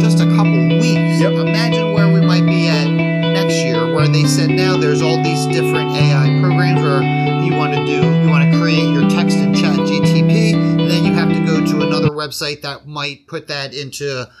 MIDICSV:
0, 0, Header, 1, 2, 480
1, 0, Start_track
1, 0, Tempo, 504626
1, 1867, Time_signature, 4, 2, 24, 8
1, 11496, End_track
2, 0, Start_track
2, 0, Title_t, "Clean electric guitar"
2, 0, Program_c, 0, 27
2, 0, Note_on_c, 0, 52, 77
2, 0, Note_on_c, 0, 55, 84
2, 0, Note_on_c, 0, 62, 62
2, 0, Note_on_c, 0, 71, 66
2, 183, Note_off_c, 0, 62, 0
2, 187, Note_on_c, 0, 62, 58
2, 427, Note_on_c, 0, 64, 67
2, 665, Note_off_c, 0, 71, 0
2, 669, Note_on_c, 0, 71, 63
2, 901, Note_off_c, 0, 64, 0
2, 912, Note_on_c, 0, 64, 63
2, 1140, Note_off_c, 0, 71, 0
2, 1152, Note_on_c, 0, 71, 62
2, 1342, Note_off_c, 0, 55, 0
2, 1385, Note_off_c, 0, 64, 0
2, 1397, Note_on_c, 0, 64, 56
2, 1627, Note_off_c, 0, 71, 0
2, 1638, Note_on_c, 0, 71, 57
2, 1864, Note_off_c, 0, 52, 0
2, 1876, Note_on_c, 0, 52, 72
2, 2112, Note_off_c, 0, 62, 0
2, 2116, Note_on_c, 0, 62, 57
2, 2345, Note_off_c, 0, 64, 0
2, 2357, Note_on_c, 0, 64, 66
2, 2592, Note_off_c, 0, 71, 0
2, 2596, Note_on_c, 0, 69, 58
2, 2720, Note_off_c, 0, 69, 0
2, 2720, Note_on_c, 0, 71, 56
2, 2833, Note_off_c, 0, 64, 0
2, 2843, Note_on_c, 0, 64, 66
2, 3061, Note_off_c, 0, 71, 0
2, 3073, Note_on_c, 0, 71, 61
2, 3304, Note_off_c, 0, 64, 0
2, 3316, Note_on_c, 0, 64, 54
2, 3551, Note_off_c, 0, 71, 0
2, 3561, Note_on_c, 0, 71, 62
2, 3791, Note_off_c, 0, 52, 0
2, 3795, Note_on_c, 0, 50, 72
2, 3841, Note_off_c, 0, 64, 0
2, 3843, Note_off_c, 0, 71, 0
2, 4030, Note_off_c, 0, 62, 0
2, 4034, Note_on_c, 0, 60, 64
2, 4274, Note_on_c, 0, 66, 65
2, 4512, Note_on_c, 0, 69, 63
2, 4746, Note_off_c, 0, 66, 0
2, 4758, Note_on_c, 0, 66, 66
2, 4982, Note_off_c, 0, 69, 0
2, 4994, Note_on_c, 0, 69, 65
2, 5223, Note_off_c, 0, 66, 0
2, 5235, Note_on_c, 0, 66, 54
2, 5458, Note_off_c, 0, 69, 0
2, 5469, Note_on_c, 0, 69, 68
2, 5703, Note_off_c, 0, 50, 0
2, 5706, Note_on_c, 0, 50, 79
2, 5937, Note_off_c, 0, 60, 0
2, 5949, Note_on_c, 0, 60, 57
2, 6180, Note_off_c, 0, 66, 0
2, 6191, Note_on_c, 0, 66, 62
2, 6423, Note_off_c, 0, 69, 0
2, 6435, Note_on_c, 0, 69, 65
2, 6666, Note_off_c, 0, 66, 0
2, 6677, Note_on_c, 0, 66, 65
2, 6900, Note_off_c, 0, 69, 0
2, 6911, Note_on_c, 0, 69, 61
2, 7138, Note_off_c, 0, 66, 0
2, 7149, Note_on_c, 0, 66, 59
2, 7377, Note_off_c, 0, 69, 0
2, 7389, Note_on_c, 0, 69, 58
2, 7626, Note_off_c, 0, 50, 0
2, 7630, Note_on_c, 0, 52, 82
2, 7633, Note_off_c, 0, 69, 0
2, 7637, Note_on_c, 0, 71, 67
2, 7678, Note_off_c, 0, 60, 0
2, 7678, Note_off_c, 0, 66, 0
2, 7872, Note_on_c, 0, 64, 57
2, 8112, Note_on_c, 0, 62, 69
2, 8333, Note_off_c, 0, 71, 0
2, 8344, Note_on_c, 0, 71, 68
2, 8582, Note_on_c, 0, 55, 77
2, 8812, Note_off_c, 0, 64, 0
2, 8824, Note_on_c, 0, 64, 58
2, 9069, Note_off_c, 0, 62, 0
2, 9073, Note_on_c, 0, 62, 62
2, 9294, Note_off_c, 0, 71, 0
2, 9305, Note_on_c, 0, 71, 70
2, 9531, Note_off_c, 0, 52, 0
2, 9533, Note_off_c, 0, 71, 0
2, 9541, Note_on_c, 0, 52, 85
2, 9548, Note_on_c, 0, 71, 63
2, 9777, Note_off_c, 0, 64, 0
2, 9788, Note_on_c, 0, 64, 60
2, 10015, Note_off_c, 0, 62, 0
2, 10019, Note_on_c, 0, 62, 68
2, 10251, Note_off_c, 0, 71, 0
2, 10262, Note_on_c, 0, 71, 69
2, 10498, Note_off_c, 0, 55, 0
2, 10510, Note_on_c, 0, 55, 71
2, 10735, Note_off_c, 0, 64, 0
2, 10747, Note_on_c, 0, 64, 64
2, 10983, Note_off_c, 0, 62, 0
2, 10987, Note_on_c, 0, 62, 65
2, 11217, Note_off_c, 0, 71, 0
2, 11229, Note_on_c, 0, 71, 70
2, 11458, Note_off_c, 0, 52, 0
2, 11462, Note_on_c, 0, 50, 82
2, 11467, Note_off_c, 0, 71, 0
2, 11496, Note_off_c, 0, 50, 0
2, 11496, Note_off_c, 0, 55, 0
2, 11496, Note_off_c, 0, 62, 0
2, 11496, Note_off_c, 0, 64, 0
2, 11496, End_track
0, 0, End_of_file